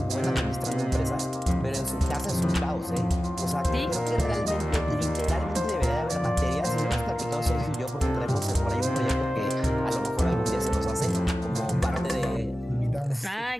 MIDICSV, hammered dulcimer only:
0, 0, Header, 1, 2, 480
1, 0, Start_track
1, 0, Tempo, 545455
1, 1289, Time_signature, 4, 2, 24, 8
1, 11425, End_track
2, 0, Start_track
2, 0, Title_t, "Hammered dulcimer"
2, 0, Program_c, 0, 15
2, 0, Note_on_c, 0, 46, 74
2, 0, Note_on_c, 0, 63, 72
2, 97, Note_on_c, 0, 48, 69
2, 133, Note_off_c, 0, 46, 0
2, 215, Note_on_c, 0, 46, 88
2, 253, Note_off_c, 0, 48, 0
2, 328, Note_off_c, 0, 46, 0
2, 338, Note_on_c, 0, 46, 78
2, 444, Note_off_c, 0, 46, 0
2, 454, Note_on_c, 0, 46, 72
2, 577, Note_on_c, 0, 51, 72
2, 613, Note_off_c, 0, 46, 0
2, 817, Note_on_c, 0, 46, 78
2, 853, Note_off_c, 0, 51, 0
2, 940, Note_on_c, 0, 60, 70
2, 1057, Note_on_c, 0, 48, 74
2, 1093, Note_off_c, 0, 46, 0
2, 1183, Note_on_c, 0, 58, 72
2, 1302, Note_on_c, 0, 45, 75
2, 1333, Note_off_c, 0, 48, 0
2, 1355, Note_off_c, 0, 58, 0
2, 1541, Note_on_c, 0, 48, 68
2, 1573, Note_off_c, 0, 45, 0
2, 1660, Note_on_c, 0, 69, 74
2, 1779, Note_on_c, 0, 45, 73
2, 1813, Note_off_c, 0, 48, 0
2, 2016, Note_on_c, 0, 48, 65
2, 2053, Note_off_c, 0, 45, 0
2, 2137, Note_on_c, 0, 45, 93
2, 2173, Note_off_c, 0, 48, 0
2, 2243, Note_off_c, 0, 45, 0
2, 2254, Note_on_c, 0, 45, 82
2, 2364, Note_off_c, 0, 45, 0
2, 2375, Note_on_c, 0, 45, 71
2, 2495, Note_on_c, 0, 53, 65
2, 2721, Note_off_c, 0, 45, 0
2, 2731, Note_on_c, 0, 45, 77
2, 2850, Note_on_c, 0, 65, 67
2, 2907, Note_off_c, 0, 63, 0
2, 2974, Note_on_c, 0, 48, 64
2, 3013, Note_off_c, 0, 45, 0
2, 3013, Note_off_c, 0, 53, 0
2, 3087, Note_off_c, 0, 60, 0
2, 3091, Note_on_c, 0, 60, 68
2, 3211, Note_on_c, 0, 46, 81
2, 3253, Note_off_c, 0, 48, 0
2, 3264, Note_off_c, 0, 69, 0
2, 3319, Note_off_c, 0, 46, 0
2, 3330, Note_on_c, 0, 46, 87
2, 3448, Note_on_c, 0, 50, 73
2, 3493, Note_off_c, 0, 46, 0
2, 3568, Note_on_c, 0, 63, 74
2, 3690, Note_on_c, 0, 46, 71
2, 3733, Note_off_c, 0, 50, 0
2, 3930, Note_on_c, 0, 50, 64
2, 3973, Note_off_c, 0, 46, 0
2, 3983, Note_off_c, 0, 63, 0
2, 4051, Note_on_c, 0, 46, 96
2, 4093, Note_off_c, 0, 50, 0
2, 4164, Note_off_c, 0, 46, 0
2, 4174, Note_on_c, 0, 46, 75
2, 4285, Note_off_c, 0, 46, 0
2, 4295, Note_on_c, 0, 46, 69
2, 4412, Note_on_c, 0, 51, 71
2, 4453, Note_off_c, 0, 46, 0
2, 4652, Note_on_c, 0, 46, 83
2, 4693, Note_off_c, 0, 51, 0
2, 4772, Note_on_c, 0, 62, 73
2, 4891, Note_on_c, 0, 50, 73
2, 4933, Note_off_c, 0, 46, 0
2, 5007, Note_on_c, 0, 58, 70
2, 5127, Note_on_c, 0, 46, 80
2, 5173, Note_off_c, 0, 50, 0
2, 5239, Note_off_c, 0, 46, 0
2, 5249, Note_on_c, 0, 46, 88
2, 5368, Note_on_c, 0, 50, 70
2, 5413, Note_off_c, 0, 46, 0
2, 5483, Note_off_c, 0, 65, 0
2, 5487, Note_on_c, 0, 65, 76
2, 5606, Note_on_c, 0, 46, 77
2, 5653, Note_off_c, 0, 50, 0
2, 5847, Note_on_c, 0, 50, 67
2, 5893, Note_off_c, 0, 46, 0
2, 5966, Note_on_c, 0, 46, 99
2, 6013, Note_off_c, 0, 50, 0
2, 6077, Note_off_c, 0, 46, 0
2, 6088, Note_on_c, 0, 46, 80
2, 6196, Note_off_c, 0, 46, 0
2, 6206, Note_on_c, 0, 46, 74
2, 6328, Note_on_c, 0, 53, 71
2, 6557, Note_off_c, 0, 46, 0
2, 6567, Note_on_c, 0, 46, 78
2, 6611, Note_off_c, 0, 60, 0
2, 6681, Note_off_c, 0, 62, 0
2, 6685, Note_on_c, 0, 62, 75
2, 6808, Note_on_c, 0, 50, 72
2, 6853, Note_off_c, 0, 46, 0
2, 6853, Note_off_c, 0, 53, 0
2, 6924, Note_off_c, 0, 58, 0
2, 6928, Note_on_c, 0, 58, 70
2, 7046, Note_on_c, 0, 46, 84
2, 7093, Note_off_c, 0, 50, 0
2, 7156, Note_off_c, 0, 46, 0
2, 7166, Note_on_c, 0, 46, 95
2, 7287, Note_on_c, 0, 48, 76
2, 7333, Note_off_c, 0, 46, 0
2, 7411, Note_on_c, 0, 63, 74
2, 7464, Note_off_c, 0, 62, 0
2, 7527, Note_on_c, 0, 46, 75
2, 7573, Note_off_c, 0, 48, 0
2, 7768, Note_on_c, 0, 48, 66
2, 7813, Note_off_c, 0, 46, 0
2, 7886, Note_on_c, 0, 46, 91
2, 7933, Note_off_c, 0, 48, 0
2, 7995, Note_off_c, 0, 46, 0
2, 8006, Note_on_c, 0, 46, 83
2, 8114, Note_off_c, 0, 46, 0
2, 8124, Note_on_c, 0, 46, 76
2, 8246, Note_on_c, 0, 51, 77
2, 8293, Note_off_c, 0, 46, 0
2, 8447, Note_off_c, 0, 65, 0
2, 8487, Note_on_c, 0, 46, 88
2, 8533, Note_off_c, 0, 51, 0
2, 8607, Note_on_c, 0, 60, 73
2, 8728, Note_on_c, 0, 48, 75
2, 8773, Note_off_c, 0, 46, 0
2, 8844, Note_off_c, 0, 58, 0
2, 8847, Note_on_c, 0, 58, 69
2, 8969, Note_on_c, 0, 45, 79
2, 9013, Note_off_c, 0, 48, 0
2, 9022, Note_off_c, 0, 58, 0
2, 9074, Note_off_c, 0, 45, 0
2, 9084, Note_on_c, 0, 45, 91
2, 9204, Note_on_c, 0, 48, 74
2, 9253, Note_off_c, 0, 45, 0
2, 9328, Note_on_c, 0, 69, 74
2, 9449, Note_on_c, 0, 45, 76
2, 9493, Note_off_c, 0, 48, 0
2, 9687, Note_on_c, 0, 48, 67
2, 9733, Note_off_c, 0, 45, 0
2, 9808, Note_on_c, 0, 45, 97
2, 9853, Note_off_c, 0, 48, 0
2, 9920, Note_off_c, 0, 45, 0
2, 9930, Note_on_c, 0, 45, 80
2, 10040, Note_off_c, 0, 45, 0
2, 10050, Note_on_c, 0, 45, 75
2, 10165, Note_on_c, 0, 53, 92
2, 10395, Note_off_c, 0, 53, 0
2, 10405, Note_on_c, 0, 53, 82
2, 10528, Note_on_c, 0, 48, 74
2, 10573, Note_off_c, 0, 45, 0
2, 10573, Note_off_c, 0, 53, 0
2, 10584, Note_off_c, 0, 63, 0
2, 10645, Note_on_c, 0, 53, 78
2, 10772, Note_on_c, 0, 45, 78
2, 10813, Note_off_c, 0, 48, 0
2, 10894, Note_on_c, 0, 46, 67
2, 10933, Note_off_c, 0, 45, 0
2, 10933, Note_off_c, 0, 53, 0
2, 10947, Note_off_c, 0, 69, 0
2, 11001, Note_off_c, 0, 46, 0
2, 11011, Note_on_c, 0, 46, 73
2, 11129, Note_on_c, 0, 50, 61
2, 11173, Note_off_c, 0, 46, 0
2, 11257, Note_on_c, 0, 63, 60
2, 11373, Note_on_c, 0, 46, 63
2, 11413, Note_off_c, 0, 50, 0
2, 11425, Note_off_c, 0, 46, 0
2, 11425, Note_off_c, 0, 60, 0
2, 11425, Note_off_c, 0, 63, 0
2, 11425, End_track
0, 0, End_of_file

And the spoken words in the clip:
buena administrando empresas, pero en su casa es un caos, ¿eh? O sea, creo que realmente, literalmente debería de haber materias y lo hemos platicado Sergio y yo porque traemos por ahí un proyecto que a lo mejor algún día se nos hace como parte de... Ah,